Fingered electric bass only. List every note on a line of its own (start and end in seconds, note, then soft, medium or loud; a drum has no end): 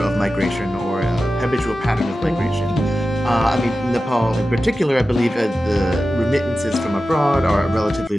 0.00 0.76 A#1 medium
0.81 muted fingered electric bass stroke soft
1.03 1.47 A#1 medium
1.59 muted fingered electric bass stroke soft
1.85 1.96 A#1 medium
2.39 2.70 G1 medium
2.77 3.92 G#1 medium
3.97 muted fingered electric bass stroke soft
4.21 4.64 A#1 medium
4.75 muted fingered electric bass stroke soft
5.01 5.12 G#1 medium
5.54 5.93 E1 medium
5.93 7.07 F1 loud
7.12 muted fingered electric bass stroke soft
7.34 7.78 F1 medium
7.91 muted fingered electric bass stroke soft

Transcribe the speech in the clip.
of migration or a habitual pattern of mm-hmm, migration. Mm-hmm. Uh, I mean, Nepal in particular, I believe uh, the remittances from abroad are a relatively